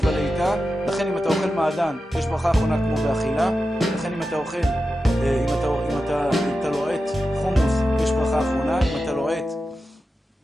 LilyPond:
<<
  \new Staff \with { instrumentName = "Tonewheel organ" } { \time 6/8 \key f \major \tempo 4. = 48 << { <bes' g''>2. | <c'' a''>2. | <d'' bes''>2. | <c'' a''>4. r4. | } \\ { g'2.~ | g'2.~ | g'2.~ | g'4. r4. | } >> }
  \new Staff \with { instrumentName = "Grand piano" } { \time 6/8 \key f \major r2. | r2 a''8 f''8 | r2. | r2. | }
  \new Staff \with { instrumentName = "Grand piano" } { \time 6/8 \key f \major g8 g8 g8 g4. | a8 e'8 a8 e4. | bes8 f'8 bes8 f'4. | c'8 a'8 c'8 r4. | }
  \new Staff \with { instrumentName = "Steel-string acoustic guitar" } { \time 6/8 \key f \major r2. | r2. | bes8 bes8 d'8 bes8 f'8 bes8 | a8 a8 c'8 r4. | }
  \new Staff \with { instrumentName = "Bassoon" } { \clef bass \time 6/8 \key f \major f4 g4 r8 bes8 | a2 r4 | f4 g2 | a4 f8 e4 r8 | }
  \new Staff \with { instrumentName = "Fingered electric bass" } { \clef bass \time 6/8 \key f \major g,,2~ g,,8 e,,8 | a,,2~ a,,8 f,,8 | bes,,2~ bes,,8 g,,8 | c,4. r4. | }
  \new DrumStaff \with { instrumentName = "Drums" } \drummode { \time 6/8 <cymc bd>8 hh8 hh8 <hh sn>8 hh8 hh8 | <hh bd>8 hh8 hh8 <hh sn>8 hh8 <hh bd>8 | <hh bd>8 hh8 hh8 <hh sn>8 hh8 hh8 | <hh bd>8 hh8 hh8 <cymc bd>4. | }
>>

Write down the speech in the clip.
בלהיטה, לכן אם אתה אוכל מעדן, יש ברכה אחרונה כמו באכילה, לכן אם אתה אוכל, אה, אם אתה, אם אתה, אתה לוהט חומוס, יש ברכה אחרונה, אם אתה לוהט,